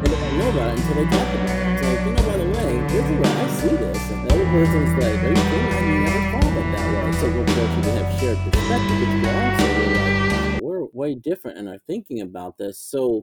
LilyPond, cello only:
\new Staff \with { instrumentName = "Cello" } { \clef bass \time 6/8 \key b \phrygian \tempo 4. = 57 d4 e8 fis4. | d2~ d8 r8 | e4 fis8 g4. | e2 r4 |
e'4 fis'8 g'4. | }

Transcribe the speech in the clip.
and they don't know about it until they talk about it. It's like you know, by the way, this is the way I see this, and the other person's like, "Are you kidding? I never thought of it that way." So of course you could have shared perspective, but you could also realize, "Wow, we're way different in our thinking about this." So